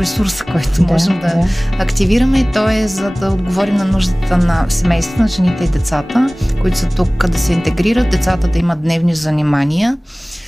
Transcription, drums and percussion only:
0.03 shaker
0.16 kick, shaker
0.48 low conga
0.66 shaker
0.79 kick, shaker
1.28 shaker
1.41 kick, shaker
1.90 shaker
2.04 kick, shaker
2.36 low conga
2.53 shaker
2.66 kick, shaker
3.16 low conga, shaker
3.29 kick, shaker
3.78 shaker
3.91 kick, shaker
4.41 shaker
4.54 kick, shaker
4.85 low conga
5.03 shaker
5.16 kick, shaker
5.48 low conga
5.65 shaker
5.79 kick, shaker
6.28 shaker
6.41 kick, shaker
6.90 shaker
7.04 kick, shaker
7.35 low conga
7.53 shaker
7.66 kick, shaker
8.15 low conga, shaker
8.29 kick, shaker

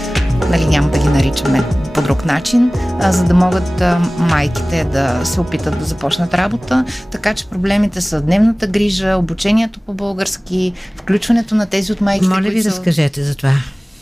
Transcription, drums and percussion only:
0.04 shaker
0.16 kick, clap, shaker
0.30 mid tom, shaker
0.42 cross-stick, open hi-hat, shaker
0.56 shaker
0.68 kick, shaker
0.81 shaker
0.94 open hi-hat, shaker
1.07 cross-stick, shaker
1.19 kick, shaker
1.33 shaker
1.45 cross-stick, open hi-hat, shaker
1.59 cross-stick, mid tom, shaker
1.71 kick, shaker
1.85 shaker
1.97 cross-stick, open hi-hat, shaker
2.10 kick, shaker
2.75 kick, shaker
2.88 shaker
3.01 open hi-hat, shaker
3.14 cross-stick, shaker
3.26 kick, shaker
3.40 shaker
3.52 cross-stick, open hi-hat, shaker
3.66 shaker
3.78 kick, shaker
3.91 cross-stick, shaker
4.04 open hi-hat, shaker
4.18 shaker
4.30 kick, clap, shaker
4.44 mid tom, shaker
4.56 cross-stick, open hi-hat, shaker
4.70 shaker
4.82 kick, shaker
4.95 shaker
5.08 open hi-hat, shaker
5.21 cross-stick, shaker
5.33 kick, shaker
5.47 shaker
5.59 open hi-hat, shaker
5.72 cross-stick, shaker
5.85 kick, shaker
5.98 shaker
6.11 cross-stick, open hi-hat, shaker
6.24 shaker
6.37 kick, clap, shaker
6.50 mid tom, shaker
6.63 open hi-hat, shaker
6.76 shaker
6.88 kick, shaker
7.02 shaker
7.15 open hi-hat, shaker
7.28 cross-stick, shaker
7.40 kick, shaker
7.54 shaker
7.66 cross-stick, open hi-hat, shaker
7.80 shaker
7.92 kick, shaker
8.05 cross-stick, shaker
8.18 open hi-hat, shaker
8.31 shaker
8.44 kick, clap, shaker
8.58 mid tom, shaker
8.70 cross-stick, open hi-hat, shaker
8.84 shaker
8.96 kick, shaker
9.09 shaker
9.22 open hi-hat, shaker
9.35 cross-stick, shaker
9.47 kick, shaker
9.61 shaker
9.73 cross-stick, open hi-hat, shaker
9.86 cross-stick, mid tom, shaker
9.99 kick, shaker
10.12 shaker
10.25 cross-stick, open hi-hat, shaker
10.38 kick, shaker
10.51 kick, shaker
10.64 cross-stick, shaker
10.77 open hi-hat, shaker
10.90 shaker

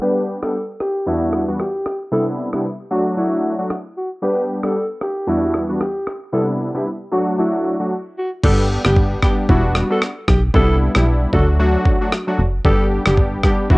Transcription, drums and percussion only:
0.43 cross-stick
0.80 cross-stick
1.33 cross-stick
1.60 cross-stick
1.86 cross-stick
2.53 cross-stick
3.70 cross-stick
4.63 cross-stick
5.01 cross-stick
5.54 cross-stick
5.81 cross-stick
6.07 cross-stick
8.44 kick, crash
8.85 cross-stick
8.96 kick
9.22 kick, cross-stick
9.49 kick
9.75 cross-stick
10.02 cross-stick
10.28 kick, cross-stick
10.54 kick
10.95 cross-stick
11.33 kick
11.85 kick
12.12 cross-stick
12.65 kick
13.06 cross-stick
13.17 kick
13.43 kick, cross-stick
13.70 kick

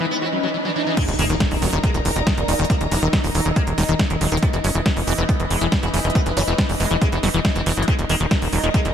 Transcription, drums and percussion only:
0.97 kick, closed hi-hat, crash
1.08 closed hi-hat
1.19 open hi-hat
1.30 closed hi-hat
1.40 kick, snare, closed hi-hat
1.51 open hi-hat
1.62 open hi-hat
1.73 closed hi-hat
1.84 kick, closed hi-hat
1.94 closed hi-hat
2.05 open hi-hat
2.16 closed hi-hat
2.27 kick, snare, closed hi-hat
2.38 closed hi-hat
2.48 open hi-hat
2.59 closed hi-hat
2.65 closed hi-hat
2.70 kick, closed hi-hat
2.81 closed hi-hat
2.91 open hi-hat
3.02 closed hi-hat
3.13 kick, snare, closed hi-hat
3.24 open hi-hat
3.35 open hi-hat
3.45 closed hi-hat
3.56 kick, closed hi-hat
3.67 closed hi-hat
3.78 snare, open hi-hat
3.89 closed hi-hat
3.99 kick, snare, closed hi-hat
4.10 closed hi-hat
4.21 open hi-hat
4.32 closed hi-hat
4.37 closed hi-hat
4.43 kick, closed hi-hat
4.53 closed hi-hat
4.64 open hi-hat
4.75 closed hi-hat
4.86 kick, snare, closed hi-hat
4.97 open hi-hat
5.07 open hi-hat
5.18 closed hi-hat
5.29 kick, closed hi-hat
5.40 closed hi-hat
5.51 open hi-hat
5.61 closed hi-hat
5.72 kick, snare, closed hi-hat
5.83 closed hi-hat
5.94 open hi-hat
6.04 closed hi-hat
6.10 closed hi-hat
6.15 kick, closed hi-hat
6.26 closed hi-hat
6.37 open hi-hat
6.48 closed hi-hat
6.58 kick, snare, closed hi-hat
6.69 open hi-hat
6.80 open hi-hat
6.91 closed hi-hat
7.02 kick, closed hi-hat
7.12 closed hi-hat
7.23 snare, open hi-hat
7.34 closed hi-hat
7.45 kick, snare, closed hi-hat
7.56 closed hi-hat
7.66 open hi-hat
7.77 closed hi-hat
7.82 closed hi-hat
7.88 kick, closed hi-hat
7.99 closed hi-hat
8.09 open hi-hat
8.20 closed hi-hat
8.31 kick, snare, closed hi-hat
8.42 open hi-hat
8.53 open hi-hat
8.63 closed hi-hat
8.74 kick, closed hi-hat
8.85 closed hi-hat

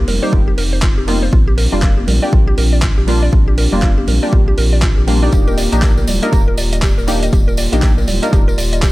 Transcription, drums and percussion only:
0.08 open hi-hat, low conga
0.33 kick
0.58 open hi-hat
0.82 kick, clap
1.08 open hi-hat, high conga
1.33 kick
1.58 open hi-hat
1.82 kick, clap
1.97 high conga
2.07 open hi-hat, low conga
2.33 kick
2.58 open hi-hat
2.82 kick, clap
3.08 open hi-hat
3.33 kick
3.58 open hi-hat
3.74 high conga
3.82 kick, clap
3.98 high conga
4.07 open hi-hat, low conga
4.33 kick
4.58 open hi-hat
4.82 kick, clap
5.07 open hi-hat, high conga
5.32 kick, closed hi-hat, tambourine
5.47 tambourine
5.58 open hi-hat, tambourine
5.73 closed hi-hat, tambourine
5.82 kick, clap, closed hi-hat, tambourine
5.97 tambourine, high conga
6.07 open hi-hat, tambourine, low conga
6.23 closed hi-hat, tambourine
6.32 kick, closed hi-hat, tambourine
6.57 open hi-hat, tambourine
6.73 closed hi-hat, tambourine
6.82 kick, clap, closed hi-hat, tambourine
6.99 tambourine
7.08 open hi-hat, tambourine
7.23 closed hi-hat, tambourine
7.33 kick, closed hi-hat, tambourine
7.48 tambourine
7.57 open hi-hat, tambourine
7.73 closed hi-hat, tambourine, high conga
7.82 kick, clap, closed hi-hat, tambourine
7.98 tambourine, high conga
8.08 open hi-hat, tambourine, low conga
8.23 closed hi-hat, tambourine
8.33 kick, closed hi-hat, tambourine
8.49 tambourine
8.58 open hi-hat, tambourine
8.73 closed hi-hat, tambourine
8.82 kick, clap, closed hi-hat, tambourine

